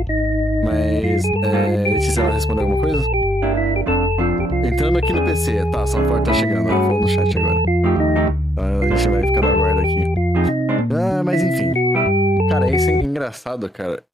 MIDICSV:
0, 0, Header, 1, 4, 480
1, 0, Start_track
1, 0, Tempo, 315457
1, 111, Time_signature, 4, 2, 24, 8
1, 19858, End_track
2, 0, Start_track
2, 0, Title_t, "Tonewheel organ"
2, 0, Program_c, 0, 16
2, 139, Note_on_c, 0, 63, 77
2, 1507, Note_off_c, 0, 63, 0
2, 1580, Note_on_c, 0, 65, 75
2, 1841, Note_off_c, 0, 65, 0
2, 1886, Note_on_c, 0, 68, 78
2, 2059, Note_off_c, 0, 68, 0
2, 2066, Note_on_c, 0, 69, 84
2, 2540, Note_on_c, 0, 65, 78
2, 2545, Note_off_c, 0, 69, 0
2, 2667, Note_off_c, 0, 65, 0
2, 2821, Note_on_c, 0, 67, 85
2, 3262, Note_off_c, 0, 67, 0
2, 3295, Note_on_c, 0, 65, 77
2, 3467, Note_off_c, 0, 65, 0
2, 3474, Note_on_c, 0, 69, 75
2, 3958, Note_on_c, 0, 67, 87
2, 3971, Note_off_c, 0, 69, 0
2, 4453, Note_off_c, 0, 67, 0
2, 4470, Note_on_c, 0, 69, 86
2, 4756, Note_off_c, 0, 69, 0
2, 4773, Note_on_c, 0, 67, 88
2, 5375, Note_off_c, 0, 67, 0
2, 5437, Note_on_c, 0, 64, 74
2, 5692, Note_off_c, 0, 64, 0
2, 5721, Note_on_c, 0, 67, 82
2, 5799, Note_off_c, 0, 67, 0
2, 5905, Note_on_c, 0, 69, 87
2, 6388, Note_off_c, 0, 69, 0
2, 6399, Note_on_c, 0, 65, 78
2, 6682, Note_off_c, 0, 65, 0
2, 6697, Note_on_c, 0, 67, 74
2, 6772, Note_off_c, 0, 67, 0
2, 6878, Note_on_c, 0, 65, 80
2, 7134, Note_off_c, 0, 65, 0
2, 7175, Note_on_c, 0, 65, 80
2, 7603, Note_off_c, 0, 65, 0
2, 7649, Note_on_c, 0, 69, 85
2, 7808, Note_off_c, 0, 69, 0
2, 7835, Note_on_c, 0, 68, 73
2, 9491, Note_off_c, 0, 68, 0
2, 9579, Note_on_c, 0, 64, 73
2, 10223, Note_on_c, 0, 66, 85
2, 10244, Note_off_c, 0, 64, 0
2, 10514, Note_on_c, 0, 68, 109
2, 10515, Note_off_c, 0, 66, 0
2, 11126, Note_off_c, 0, 68, 0
2, 11211, Note_on_c, 0, 69, 91
2, 11634, Note_off_c, 0, 69, 0
2, 11677, Note_on_c, 0, 65, 86
2, 12107, Note_off_c, 0, 65, 0
2, 12172, Note_on_c, 0, 63, 79
2, 12595, Note_off_c, 0, 63, 0
2, 13419, Note_on_c, 0, 65, 89
2, 14018, Note_off_c, 0, 65, 0
2, 14046, Note_on_c, 0, 67, 93
2, 14315, Note_off_c, 0, 67, 0
2, 14347, Note_on_c, 0, 69, 125
2, 14959, Note_off_c, 0, 69, 0
2, 14973, Note_on_c, 0, 67, 90
2, 15431, Note_off_c, 0, 67, 0
2, 15470, Note_on_c, 0, 65, 83
2, 15953, Note_on_c, 0, 63, 74
2, 15968, Note_off_c, 0, 65, 0
2, 16401, Note_off_c, 0, 63, 0
2, 17236, Note_on_c, 0, 64, 81
2, 17842, Note_off_c, 0, 64, 0
2, 17889, Note_on_c, 0, 66, 92
2, 18182, Note_off_c, 0, 66, 0
2, 18196, Note_on_c, 0, 67, 114
2, 18865, Note_on_c, 0, 69, 104
2, 18867, Note_off_c, 0, 67, 0
2, 19296, Note_off_c, 0, 69, 0
2, 19372, Note_on_c, 0, 66, 81
2, 19789, Note_off_c, 0, 66, 0
2, 19858, End_track
3, 0, Start_track
3, 0, Title_t, "Hollow-body jazz guitar"
3, 0, Program_c, 1, 26
3, 2320, Note_on_c, 1, 55, 62
3, 2331, Note_on_c, 1, 58, 63
3, 2339, Note_on_c, 1, 65, 60
3, 2348, Note_on_c, 1, 69, 59
3, 2492, Note_off_c, 1, 55, 0
3, 2498, Note_off_c, 1, 58, 0
3, 2502, Note_off_c, 1, 65, 0
3, 2507, Note_off_c, 1, 69, 0
3, 3302, Note_on_c, 1, 55, 60
3, 3308, Note_on_c, 1, 58, 66
3, 3315, Note_on_c, 1, 65, 64
3, 3318, Note_on_c, 1, 69, 66
3, 3465, Note_off_c, 1, 55, 0
3, 3467, Note_off_c, 1, 58, 0
3, 3471, Note_off_c, 1, 65, 0
3, 3472, Note_off_c, 1, 69, 0
3, 5209, Note_on_c, 1, 62, 73
3, 5211, Note_on_c, 1, 58, 62
3, 5216, Note_on_c, 1, 64, 67
3, 5842, Note_off_c, 1, 62, 0
3, 5843, Note_off_c, 1, 58, 0
3, 5845, Note_off_c, 1, 64, 0
3, 5871, Note_on_c, 1, 53, 53
3, 5879, Note_on_c, 1, 60, 51
3, 5889, Note_on_c, 1, 62, 62
3, 5890, Note_on_c, 1, 69, 58
3, 6140, Note_off_c, 1, 53, 0
3, 6144, Note_off_c, 1, 60, 0
3, 6149, Note_off_c, 1, 62, 0
3, 6149, Note_off_c, 1, 69, 0
3, 6363, Note_on_c, 1, 60, 58
3, 6364, Note_on_c, 1, 53, 54
3, 6370, Note_on_c, 1, 62, 55
3, 6380, Note_on_c, 1, 69, 65
3, 7077, Note_off_c, 1, 60, 0
3, 7078, Note_off_c, 1, 53, 0
3, 7081, Note_off_c, 1, 62, 0
3, 7086, Note_off_c, 1, 69, 0
3, 7802, Note_on_c, 1, 52, 42
3, 7813, Note_on_c, 1, 60, 42
3, 7813, Note_on_c, 1, 62, 46
3, 7820, Note_on_c, 1, 68, 44
3, 8066, Note_off_c, 1, 52, 0
3, 8071, Note_off_c, 1, 62, 0
3, 8072, Note_off_c, 1, 60, 0
3, 8075, Note_off_c, 1, 68, 0
3, 9066, Note_on_c, 1, 52, 54
3, 9074, Note_on_c, 1, 60, 52
3, 9075, Note_on_c, 1, 62, 57
3, 9084, Note_on_c, 1, 68, 61
3, 9512, Note_off_c, 1, 52, 0
3, 9516, Note_off_c, 1, 60, 0
3, 9516, Note_off_c, 1, 62, 0
3, 9521, Note_off_c, 1, 68, 0
3, 9535, Note_on_c, 1, 57, 57
3, 9542, Note_on_c, 1, 61, 59
3, 9549, Note_on_c, 1, 68, 54
3, 9558, Note_on_c, 1, 71, 66
3, 9704, Note_off_c, 1, 57, 0
3, 9708, Note_off_c, 1, 61, 0
3, 9711, Note_off_c, 1, 68, 0
3, 9715, Note_off_c, 1, 71, 0
3, 10176, Note_on_c, 1, 57, 60
3, 10185, Note_on_c, 1, 61, 59
3, 10189, Note_on_c, 1, 68, 68
3, 10197, Note_on_c, 1, 71, 65
3, 10453, Note_off_c, 1, 57, 0
3, 10457, Note_off_c, 1, 61, 0
3, 10459, Note_off_c, 1, 68, 0
3, 10463, Note_off_c, 1, 71, 0
3, 11922, Note_on_c, 1, 53, 66
3, 11929, Note_on_c, 1, 57, 68
3, 11938, Note_on_c, 1, 63, 62
3, 11953, Note_on_c, 1, 67, 71
3, 12378, Note_off_c, 1, 53, 0
3, 12382, Note_off_c, 1, 57, 0
3, 12386, Note_off_c, 1, 63, 0
3, 12394, Note_off_c, 1, 67, 0
3, 12408, Note_on_c, 1, 53, 66
3, 12414, Note_on_c, 1, 57, 69
3, 12419, Note_on_c, 1, 63, 83
3, 12434, Note_on_c, 1, 67, 72
3, 12579, Note_off_c, 1, 53, 0
3, 12582, Note_off_c, 1, 57, 0
3, 12585, Note_off_c, 1, 63, 0
3, 12592, Note_off_c, 1, 67, 0
3, 13547, Note_on_c, 1, 58, 53
3, 13560, Note_on_c, 1, 62, 61
3, 13560, Note_on_c, 1, 69, 51
3, 13562, Note_on_c, 1, 72, 59
3, 13817, Note_off_c, 1, 58, 0
3, 13823, Note_off_c, 1, 62, 0
3, 13823, Note_off_c, 1, 69, 0
3, 13824, Note_off_c, 1, 72, 0
3, 14328, Note_on_c, 1, 58, 61
3, 14335, Note_on_c, 1, 62, 69
3, 14343, Note_on_c, 1, 72, 65
3, 14345, Note_on_c, 1, 69, 68
3, 14498, Note_off_c, 1, 58, 0
3, 14502, Note_off_c, 1, 62, 0
3, 14506, Note_off_c, 1, 72, 0
3, 14507, Note_off_c, 1, 69, 0
3, 15743, Note_on_c, 1, 53, 62
3, 15757, Note_on_c, 1, 68, 57
3, 15763, Note_on_c, 1, 60, 58
3, 15766, Note_on_c, 1, 63, 61
3, 15925, Note_off_c, 1, 53, 0
3, 15932, Note_off_c, 1, 68, 0
3, 15935, Note_off_c, 1, 60, 0
3, 15936, Note_off_c, 1, 63, 0
3, 16262, Note_on_c, 1, 56, 59
3, 16264, Note_on_c, 1, 60, 71
3, 16274, Note_on_c, 1, 62, 70
3, 16424, Note_off_c, 1, 56, 0
3, 16425, Note_off_c, 1, 60, 0
3, 16430, Note_off_c, 1, 62, 0
3, 18175, Note_on_c, 1, 55, 68
3, 18180, Note_on_c, 1, 59, 59
3, 18199, Note_on_c, 1, 64, 73
3, 18339, Note_off_c, 1, 55, 0
3, 18341, Note_off_c, 1, 59, 0
3, 18351, Note_off_c, 1, 64, 0
3, 19858, End_track
4, 0, Start_track
4, 0, Title_t, "Tonewheel organ"
4, 0, Program_c, 2, 16
4, 107, Note_on_c, 2, 32, 83
4, 1022, Note_off_c, 2, 32, 0
4, 1077, Note_on_c, 2, 39, 83
4, 1522, Note_off_c, 2, 39, 0
4, 1553, Note_on_c, 2, 42, 68
4, 2001, Note_off_c, 2, 42, 0
4, 2031, Note_on_c, 2, 43, 82
4, 2946, Note_off_c, 2, 43, 0
4, 2987, Note_on_c, 2, 38, 79
4, 3905, Note_off_c, 2, 38, 0
4, 3959, Note_on_c, 2, 36, 76
4, 4405, Note_off_c, 2, 36, 0
4, 4447, Note_on_c, 2, 34, 68
4, 4890, Note_off_c, 2, 34, 0
4, 4914, Note_on_c, 2, 31, 81
4, 5830, Note_off_c, 2, 31, 0
4, 5892, Note_on_c, 2, 29, 86
4, 6607, Note_off_c, 2, 29, 0
4, 6667, Note_on_c, 2, 29, 34
4, 6758, Note_off_c, 2, 29, 0
4, 6846, Note_on_c, 2, 36, 85
4, 7757, Note_off_c, 2, 36, 0
4, 7805, Note_on_c, 2, 40, 81
4, 8717, Note_off_c, 2, 40, 0
4, 8757, Note_on_c, 2, 36, 82
4, 9672, Note_off_c, 2, 36, 0
4, 9703, Note_on_c, 2, 45, 87
4, 10178, Note_off_c, 2, 45, 0
4, 10201, Note_on_c, 2, 43, 83
4, 10667, Note_off_c, 2, 43, 0
4, 10681, Note_on_c, 2, 42, 86
4, 11147, Note_off_c, 2, 42, 0
4, 11161, Note_on_c, 2, 40, 86
4, 11627, Note_off_c, 2, 40, 0
4, 11636, Note_on_c, 2, 41, 86
4, 12104, Note_off_c, 2, 41, 0
4, 12118, Note_on_c, 2, 39, 92
4, 12585, Note_off_c, 2, 39, 0
4, 12591, Note_on_c, 2, 38, 91
4, 13061, Note_off_c, 2, 38, 0
4, 13086, Note_on_c, 2, 36, 89
4, 13548, Note_off_c, 2, 36, 0
4, 13552, Note_on_c, 2, 34, 87
4, 14021, Note_off_c, 2, 34, 0
4, 14049, Note_on_c, 2, 36, 86
4, 14509, Note_off_c, 2, 36, 0
4, 14536, Note_on_c, 2, 38, 87
4, 14993, Note_off_c, 2, 38, 0
4, 14993, Note_on_c, 2, 40, 85
4, 15460, Note_off_c, 2, 40, 0
4, 15460, Note_on_c, 2, 41, 88
4, 15933, Note_off_c, 2, 41, 0
4, 15943, Note_on_c, 2, 48, 88
4, 16412, Note_on_c, 2, 46, 87
4, 16415, Note_off_c, 2, 48, 0
4, 16889, Note_off_c, 2, 46, 0
4, 16909, Note_on_c, 2, 50, 84
4, 17377, Note_off_c, 2, 50, 0
4, 17395, Note_on_c, 2, 48, 84
4, 17860, Note_off_c, 2, 48, 0
4, 17861, Note_on_c, 2, 47, 91
4, 18332, Note_off_c, 2, 47, 0
4, 18353, Note_on_c, 2, 43, 89
4, 18818, Note_off_c, 2, 43, 0
4, 18822, Note_on_c, 2, 42, 86
4, 19292, Note_off_c, 2, 42, 0
4, 19300, Note_on_c, 2, 40, 93
4, 19770, Note_off_c, 2, 40, 0
4, 19777, Note_on_c, 2, 35, 89
4, 19858, Note_off_c, 2, 35, 0
4, 19858, End_track
0, 0, End_of_file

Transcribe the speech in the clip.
Mas, é, Letícia, ela respondeu alguma coisa? Entrando aqui no PC. Tá, Sanford tá chegando. Ela falou no chat agora. Então a gente vai ficar na guarda aqui. Ah, mas enfim. Cara, isso é engraçado, cara.